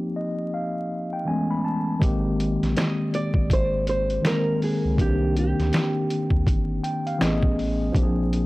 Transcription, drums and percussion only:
2.02 kick loud
2.02 closed hi-hat medium
2.40 closed hi-hat medium
2.63 snare soft
2.63 closed hi-hat soft
2.77 snare loud
2.77 closed hi-hat medium
3.14 closed hi-hat medium
3.34 kick medium
3.50 kick medium
3.50 closed hi-hat medium
3.87 closed hi-hat medium
4.10 closed hi-hat soft
4.25 snare loud
4.25 closed hi-hat medium
4.62 open hi-hat soft
4.98 kick loud
4.98 closed hi-hat medium
5.37 closed hi-hat medium
5.60 snare soft
5.60 closed hi-hat soft
5.73 snare loud
5.73 closed hi-hat medium
6.10 closed hi-hat medium
6.30 kick medium
6.47 kick loud
6.47 closed hi-hat medium
6.84 closed hi-hat medium
7.07 closed hi-hat soft
7.21 snare loud
7.21 closed hi-hat medium
7.43 kick loud
7.59 open hi-hat soft
7.95 kick loud
7.95 closed hi-hat medium
8.33 closed hi-hat medium

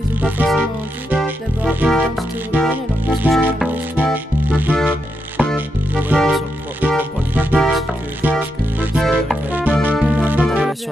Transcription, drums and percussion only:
0.03 long guiro medium
0.23 high conga medium
0.39 high conga medium
0.39 short guiro medium
0.57 short guiro medium
0.74 long guiro medium
1.10 high conga medium
1.10 short guiro medium
1.28 short guiro medium
1.46 long guiro medium
1.81 high conga medium
1.81 short guiro medium
1.99 short guiro medium
2.17 long guiro medium
2.53 high conga medium
2.53 short guiro medium
2.71 short guiro medium
2.89 long guiro medium
3.25 high conga medium
3.25 short guiro medium
3.42 short guiro medium
3.60 long guiro medium
3.97 high conga medium
3.97 short guiro medium
4.15 short guiro medium
4.32 long guiro medium
4.50 high conga medium
4.68 high conga medium
4.68 short guiro medium
4.86 short guiro medium
5.04 long guiro medium
5.39 high conga medium
5.39 short guiro medium
5.57 short guiro medium
5.76 long guiro medium
6.11 high conga medium
6.11 short guiro medium
6.29 short guiro medium
6.46 long guiro medium
6.81 high conga medium
6.81 short guiro medium
6.99 short guiro medium
7.16 long guiro medium
7.36 high conga medium
7.52 high conga medium
7.52 short guiro medium
7.69 short guiro medium
7.88 long guiro medium
8.23 high conga medium
8.23 short guiro medium
8.41 short guiro medium
8.59 long guiro medium
8.95 high conga medium
8.95 short guiro medium
9.12 short guiro medium
9.30 long guiro medium
9.66 high conga medium
9.66 short guiro medium
9.84 short guiro medium
10.02 high timbale medium
10.02 long guiro medium
10.37 high conga medium
10.37 high timbale medium
10.37 short guiro medium
10.56 high timbale medium
10.56 short guiro medium

